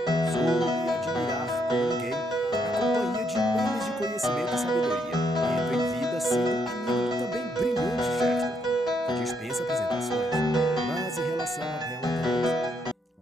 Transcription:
harpsichord
0.07 E2 E5
0.27 E4
0.34 B2
0.47 B4
0.61 B3
0.67 E5
0.87 E4
1.07 B4
1.15 B2
1.29 E5
1.48 E4
1.70 B2 B4
1.91 E5
2.12 E4
2.31 B4
2.52 G#2 E5
2.74 E4
2.81 B3
2.94 B4
3.14 E5
3.35 A2 E5
3.58 E4
3.66 C#4
3.81 C#5
4.02 E5
4.23 B2 D#5
4.47 D#4
4.52 B3
4.68 B4
4.83 D#4
4.90 D#5
5.13 E2 E5
5.35 E4
5.43 B2
5.58 B4
5.73 B3
5.79 E5
6.02 E4
6.24 B4
6.31 B2
6.46 E5
6.67 E4
6.87 B2 B4
7.11 E5
7.32 E4
7.56 B4
7.76 E2 G#5
7.98 B2 B4
8.20 B3 E4
8.42 G#5
8.64 B4
8.87 E4
9.08 B2
9.29 G#5
9.50 B4
9.69 E4
9.90 B2
10.11 B3 G#5
10.32 D#2 A5
10.54 D#3 B4
10.77 B3 F#4
10.96 A5
11.17 B4
11.39 F#4
11.61 D#3
11.81 A5
12.03 E2 G#5
12.23 B2 B4
12.43 B3 E4
12.64 G#5
12.86 B2 B5

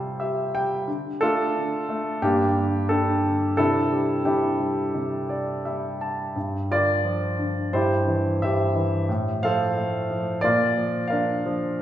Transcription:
grand piano
Already playing: C3 G3 F4 A4 C5
0.20 G4 E5
0.54 G3 G5
0.88 D3
1.21 A3 D4 F4 A4
1.56 D3
1.89 A3
2.22 G2 A#3 D4 G4
2.57 D3
2.89 G3 D4 A4
3.24 D3
3.57 C3 D4 E4 A4
3.92 G3
4.25 C3 D4 E4 G4
4.60 G3
4.95 C3
5.29 D5
5.65 G3 E5
6.01 A5
6.36 G2
6.71 D3 F4 A#4 D5
7.05 F3
7.39 D3
7.73 G2 E4 G4 C5
8.07 E3
8.42 G2 G4 C5 E5
8.75 E3
9.09 A2
9.42 F3 A4 C5 F5
9.77 A3
10.10 F3
10.41 A#2 F4 A#4 D5
10.77 F3
11.08 A#4 D5 F5
11.12 D4
11.46 F3

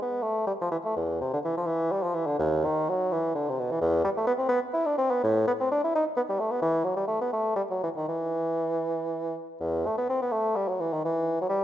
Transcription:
bassoon
0.02 B3
0.23 A3
0.47 G3
0.61 F3
0.71 E3
0.85 A3
0.96 E2
1.21 C3
1.33 D3
1.45 E3
1.57 F3
1.66 E3
1.92 G3
2.03 F3
2.14 E3
2.26 D3
2.39 D#2
2.65 D#3
2.89 F#3
3.12 E3
3.35 D3
3.49 C3
3.59 B2
3.71 E3
3.81 E2
4.04 G3
4.17 A3
4.27 B3
4.38 C4
4.49 B3
4.73 E4
4.86 D4
4.98 C4
5.11 B3
5.24 A2
5.47 B3
5.60 C4
5.71 D4
5.84 E4
5.95 D#4
6.17 B3
6.29 G3
6.40 A3
6.51 B3
6.62 E3
6.84 F#3
6.96 G3
7.07 A3
7.21 B3
7.33 A3
7.56 G3
7.70 F#3
7.83 E3
7.96 D#3
8.08 E3
9.60 E2
9.86 A3
9.98 B3
10.09 C4
10.22 B3
10.32 A3
10.56 G3
10.68 F#3
10.80 E3
10.93 D#3
11.04 E3
11.41 F#3
11.49 G3

